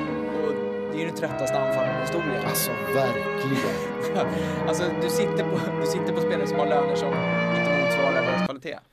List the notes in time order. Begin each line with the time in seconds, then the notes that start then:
0.06 G#2 G#3 B4
0.27 G#3 B3 D#4
0.88 G#3 B3 D#4
1.28 C#2 G#3 E5
1.49 G#3
1.68 C#4 E4
1.87 D#2 C5
2.07 G#3
2.26 C4 F#4
2.46 E2 C#5
2.67 G#3
2.86 G#4
3.06 C#5
3.25 G#4
3.45 C#4
3.64 E2 G#3 B4
3.84 B3
4.03 E4 G#4
4.23 F#2 D#3
4.41 B3
4.61 D#4 A4
4.81 G#2 E3
5.00 B3
5.19 G#4
5.38 E5
5.58 B4
5.78 G#4
5.95 G#2 F3 B4
6.16 B3
6.35 G#4
6.54 F5
6.74 B4
6.93 G#4
7.12 A#1 D5
7.32 A#3
7.51 F4
7.70 D5
7.90 A#4
8.10 F4
8.26 B1 F#3 D#5